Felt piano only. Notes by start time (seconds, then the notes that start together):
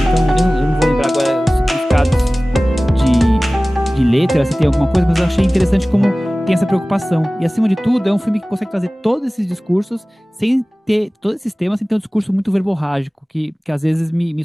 0.06 F#4 F#5
0.29 F#4 F#5
0.82 B3 B4
1.04 E4 E5
1.25 E4 E5
1.47 F#4 F#5
1.69 E4 E5
1.90 C4 C5
2.13 B3 B4
2.55 C4 C5
2.77 E4 E5
3.00 E4 E5
3.21 A4 A5
3.53 G4 G5
3.75 G4 G5
4.29 C4 C5
4.52 E4 E5
4.72 E4 E5
4.95 F#4 F#5
5.17 E4 E5
5.38 C4 C5
5.60 B3 B4
6.03 B3 B4
6.25 E4 E5
6.47 E4 E5
6.69 G4 G5
7.01 F#4 F#5
7.24 F#4 F#5
7.77 B3 B4
7.99 E4 E5
8.21 E4 E5
8.43 F#4 F#5
8.64 E4 E5
8.86 C4 C5
9.08 B3 B4
9.51 C4 C5
9.73 E4 E5
9.95 E4 E5
10.16 A4 A5
10.49 G4 G5
10.71 G4 G5
11.25 C4 C5
11.48 E4 E5
11.68 E4 E5
11.90 F#4 F#5
12.12 E4 E5
12.34 C4 C5
12.55 B3 B4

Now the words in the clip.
Então eu eu não vou lembrar agora os significados de de letra, se tem alguma coisa, mas eu achei interessante como tem essa preocupação. E acima de tudo, é um filme que consegue trazer todos esses discursos sem ter todos esses temas sem ter um discurso muito verborrágico, que, que às vezes me, me